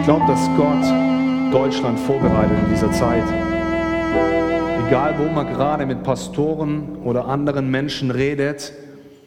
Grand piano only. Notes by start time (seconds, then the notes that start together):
Already playing: E2 E3 E5
0.20 A5
0.82 E5
1.51 A4
2.21 E1 B1
4.12 E4 G4 B4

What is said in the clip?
glaube, dass Gott Deutschland vorbereitet in dieser Zeit. Egal, wo man gerade mit Pastoren oder anderen Menschen redet,